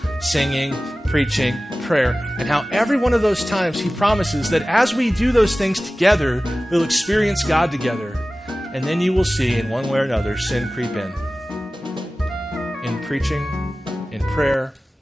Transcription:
0.03 D#2 D#5, kick, closed hi-hat
0.22 F5
0.37 A#3 C#4 D#4 G4 G5, snare, closed hi-hat
0.53 F5
0.70 A#3 C#4 D#4 G4 D#5, snare, closed hi-hat
0.97 F5
1.05 G#1 F#5, kick, closed hi-hat
1.32 A#5
1.36 G#3 B3 D#4 F#4, snare, closed hi-hat
1.41 G#5
1.70 G#3 B3 D#4 F#4, snare, closed hi-hat
2.04 A#1 F5, kick, closed hi-hat
2.09 F#5
2.13 F5
2.22 F#5
2.37 G#3 A#3 D4 F4 G#5, snare, closed hi-hat
2.54 F#5
2.71 G#3 A#3 D4 F4 F5, snare, closed hi-hat
2.90 D#5
3.05 D#2 D#5, kick, closed hi-hat
3.38 F#3 A#3 D#4 F#4, snare
3.51 snare
3.74 F#3 A#3 D#4 F#4, mid tom
3.85 mid tom
3.97 floor tom
4.07 G#1 D#5, kick, crash
4.26 F5
4.42 G#3 B3 D#4 G#4 F#5, snare, closed hi-hat
4.60 F5
4.75 G#3 B3 D#4 G#4 D#5, snare, closed hi-hat
5.02 B4
5.10 F#1 G#4, kick, closed hi-hat
5.36 A#4
5.42 A#3 C#4 F#4 G#4 C#5, snare, closed hi-hat
5.77 A#3 C#4 F#4 G#4, snare, closed hi-hat
6.11 B1 D#5, kick, closed hi-hat
6.35 D#5
6.44 B3 D#4 F#4 A#4 F#5, snare, closed hi-hat
6.53 G#5
6.78 B3 D#4 F#4 A#4 G#5, snare, closed hi-hat
7.03 F#5
7.12 C#2, kick, closed hi-hat
7.20 F5
7.44 B3 C#4 F#4 G#4 D#5, snare, closed hi-hat
7.54 C#5
7.79 B3 C#4 F#4 G#4 C#5, snare, closed hi-hat
8.14 D#2 D#5, kick, closed hi-hat
8.31 F5
8.48 A#3 C#4 D#4 G4 G5, snare, closed hi-hat
8.65 F5
8.82 A#3 C#4 D#4 G4 D#5, snare, closed hi-hat
9.07 F5
9.16 G#1 F#5, kick, closed hi-hat
9.41 A#5
9.48 G#3 B3 D#4 F#4 G#5, snare, closed hi-hat
9.82 G#3 B3 D#4 F#4, snare, closed hi-hat
10.16 A#1 F5, kick, closed hi-hat
10.33 F#5
10.47 G#3 A#3 D4 F4 G#5, snare, closed hi-hat
10.64 F#5
10.80 G#3 A#3 D4 F4 F5, snare, closed hi-hat
10.95 D#5
11.13 D#2 D#5, kick, closed hi-hat
11.49 F#3 A#3 D#4 F#4, snare
11.73 snare
11.83 F#3 A#3 D#4 F#4, snare
11.96 snare
12.19 D#2 D#5, kick, closed hi-hat
12.30 F5
12.52 F3 A#3 D#4 F4, closed hi-hat
12.57 D#5
12.75 C#5
12.87 F3 A#3 D#4 F4 B4, snare, closed hi-hat
12.97 A#4
13.20 C#2 C#5, kick, closed hi-hat
13.52 F#3 G#3 C#4 F#4, closed hi-hat
13.86 F#3 G#3 C#4 F#4, snare, closed hi-hat
14.20 G#1 B4, kick, closed hi-hat

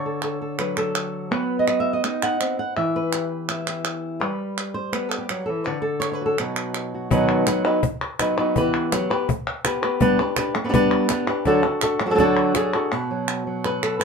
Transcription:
Already playing: D3 C#5
0.06 A4
0.22 A4, clap
0.42 A4
0.59 F#3 B4, clap
0.77 A4, clap
0.95 clap
1.31 B3 B4, clap
1.59 D#5
1.68 D#5, clap
1.80 E5
1.93 D#5
2.04 D#4 D#5, clap
2.22 F#5, clap
2.41 C4, clap
2.59 F#5
2.77 E3 E5, clap
2.96 B4
3.13 G4, clap
3.49 E4, clap
3.67 G4, clap
3.85 clap
4.20 G3 B4, clap
4.58 clap
4.74 C5
4.92 B3 B4, clap
5.09 A4, clap
5.18 G4
5.29 F#3, clap
5.46 E3 A4
5.64 D3 B4
5.82 A4
6.00 C#5, clap
6.12 B4 C#5
6.21 F#4
6.26 A4
6.38 B2 F#3 D#4 F#4 B4, clap
6.56 clap
6.74 clap
6.94 F#4
7.10 B2 D#3 F#3 B3 D#4 B4, cajon bass
7.46 F#3 B3 D#4 B4, cajon slap, clap
7.65 F#3 B3 D#4 B4, clap
7.83 muted nylon-string guitar stroke, cajon bass
8.19 F#3 B3 D#4 B4, cajon slap, clap
8.37 F#3 B3 D#4 B4, cajon slap, clap
8.56 E3 B3 G4 B4, cajon bass
8.92 F#3 B3 G4 B4, cajon slap, clap
9.10 B3 G4 B4, clap
9.29 muted nylon-string guitar stroke, cajon bass
9.65 B3 G4 B4, cajon slap, clap
9.82 B3 G4 B4, clap
10.00 G3 B3 D4 G4 B4, cajon bass
10.20 D4 G4 B4
10.36 D4 G4 B4, cajon slap, clap
10.55 muted nylon-string guitar stroke, clap
10.64 B3 D4 G4 B4
10.69 B3 D4 G4 B4
10.73 G3 B3 D4 G4 B4, cajon bass
11.09 B3 D4 G4 B4, cajon slap, clap
11.27 D4 G4 B4, cajon slap, clap
11.45 D3 F#3 D4 F#4 A4, cajon bass, cajon slap
11.64 D4 F#4 A4
11.81 D4 F#4 A4, cajon slap, clap
12.00 muted nylon-string guitar stroke, clap
12.06 F#3 D4 F#4 A4
12.10 F#3 D4 F#4 A4
12.14 F#3 D4 F#4 A4, cajon bass, cajon slap
12.19 D3 F#3 D4 F#4 A4
12.55 F#3 D4 F#4 G#4 A4, cajon slap, clap
12.73 D4 F#4 A4, clap
12.92 B2 B4
13.11 F#3
13.28 clap
13.47 F#3
13.64 B4, clap
13.83 A4, clap
14.00 B4

